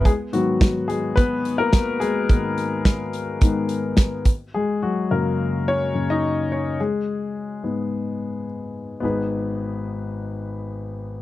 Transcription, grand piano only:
X:1
M:4/4
L:1/16
Q:1/4=107
K:G#m
V:1 name="Grand piano"
[G,G]2 [F,F]4 [G,G]2 [B,B]3 [A,A]3 [G,G]2- | [G,G]2 z12 z2 | [G,G]2 [F,F]2 A4 [Cc]3 [Dd]3 [Cc]2 | [G,G]12 z4 |
[B,DGB]16 |]
V:2 name="Grand piano" clef=bass
z2 [G,,D,B,]12- [G,,D,B,]2 | [G,,D,B,]2 z6 [G,,D,B,]2 z6 | z4 [F,,C,A,]6 [F,,C,A,]2 z4 | z6 [G,,G,B,]8- [G,,G,B,]2 |
G,,,16 |]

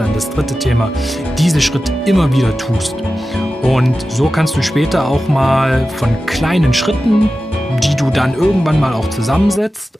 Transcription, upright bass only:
X:1
M:4/4
L:1/8
Q:"Swing" 1/4=201
K:A
V:1 name="Upright bass" clef=bass
E,,, z B,,, z D,, z C,, z | E,,, z E,,, z B,,, z B,,, z | A,,, z E,, z F,, z F,, z | A,,, z A,,, z E,, z F,, z |
A,,, z E,, z F,, z D,, z | E,,, z E,,, z B,,, z B,,, z | A,,, z E,, z F,, z F,, z | A,,, z A,,, z E,, z D,, z |]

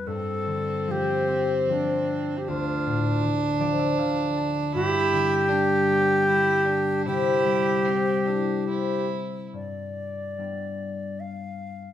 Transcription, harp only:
X:1
M:3/4
L:1/16
Q:1/4=76
K:Gmix
V:1 name="Harp"
z12 | z6 d e f2 a2 | z12 | z12 |
z12 |]
V:2 name="Harp" clef=bass
G,,2 D,2 F,2 C2 F,4 | D,,2 A,,2 D,2 F,2 D,4 | G,,2 D,2 G,2 B,2 G,4 | C,2 G,2 C2 E2 C4 |
G,,4 [G,B,D]8 |]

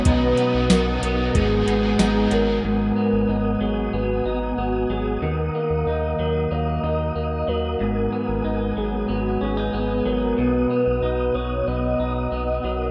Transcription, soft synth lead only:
X:1
M:4/4
L:1/8
Q:1/4=93
K:G#m
V:1 name="Soft synth lead"
B2 A2 G3 A | A3 G F F2 G | A3 A d3 A | A3 G F G2 A |
B2 B c d3 A |]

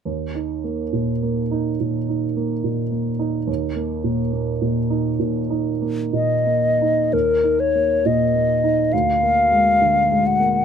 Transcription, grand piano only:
X:1
M:4/4
L:1/8
Q:1/4=68
K:Bbphr
V:1 name="Grand piano"
(3E,, E B, (3B,, B, E (3B,, E B, (3B,, B, E | (3E,, B, B,, (3B, B,, E (3B,, E B, (3B,, B, E | (3E,, E B, (3B,, B, E (3=D,, B, A, (3=D, A, B, |]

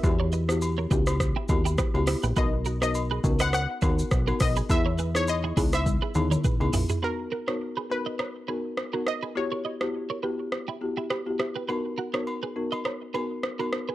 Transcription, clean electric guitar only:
X:1
M:4/4
L:1/16
Q:"Swing 16ths" 1/4=103
K:B
V:1 name="Clean electric guitar"
z [Ac] [Bd] z2 [Ac] [=GB] z2 [EG] z [EG] [GB] z [EG] [GB] | [FB] z [FA] [Ac] z [GB] z [Bd] [Ac] z [GB] z2 [FA] z [GB] | z [Ac] [GB] z2 [EG] [EG] z2 [GB] z [Ac] [GB] z [EG] [EG] | [FB] z [FA] [Ac] z [GB] z [Bd] [Ac] z [GB] z2 [FA] z [GB] |
z [Ac] [Bd] z2 [Ac] [=GB] z2 [EG] z [EG] [GB] z [EG] [GB] | [FB] z [FA] [Ac] z [GB] z [Bd] [Ac] z [GB] z2 [FA] z [GB] |]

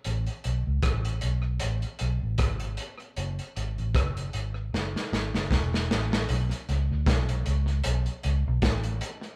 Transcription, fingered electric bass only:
X:1
M:4/4
L:1/16
Q:"Swing 16ths" 1/4=77
K:Bdor
V:1 name="Fingered electric bass" clef=bass
A,,, z B,,, C,, z2 B,,,2 A,,, z B,,, A,,, G,,,2 z2 | F,,, z G,,, A,,, F,,,2 G,,,2 F,,, z G,,, F,,, E,,,2 A,,,2 | B,,, z C,, D,, B,,,2 C,,2 B,,, z C,, B,,, A,,,2 z2 |]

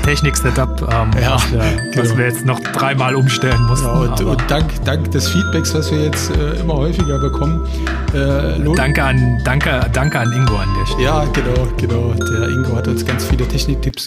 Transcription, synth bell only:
X:1
M:4/4
L:1/8
Q:1/4=138
K:F
V:1 name="Synth bell"
e'2 z6 | a'2 z4 g' e' | c'2 z6 | f'2 z6 |
e'2 z6 | a'2 z4 g' e' | c'2 z6 | f'2 z6 |]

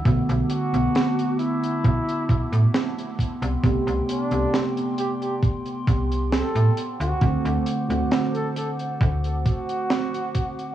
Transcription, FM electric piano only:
X:1
M:4/4
L:1/16
Q:1/4=67
K:Dmix
V:1 name="FM electric piano"
[D,A,B,F]3 [D,A,B,F]8- [D,A,B,F]3 z2 | [C,A,B,G]3 [C,A,B,G]8- [C,A,B,G]3 z2 | [D,A,CF]3 [D,A,CF]12- [D,A,CF] |]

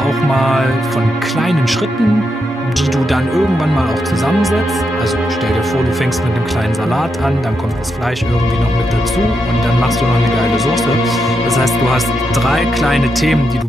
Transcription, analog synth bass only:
X:1
M:4/4
L:1/8
Q:1/4=88
K:Bbm
V:1 name="Analog synth bass" clef=bass
B,, B,, B,, B,, B, B,, B,, B,, | F,, F,, F,, F,, F, F,, F,, F,, | F,, F,, F,, F,, F, F,, F,, F,, | B,, B,, B,, B,, B,, B, B, B, |
B,, B,, B,, B,, B,, B, B, B, |]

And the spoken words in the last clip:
auch mal von kleinen Schritten die du dann irgendwann mal auch zusammensetzt. Also stell dir vor, du fängst mit einem kleinen Salat an, dann kommt das Fleisch irgendwie noch mit dazu und dann machst du noch eine geile Soße. Das heißt, du hast drei kleine Themen, die du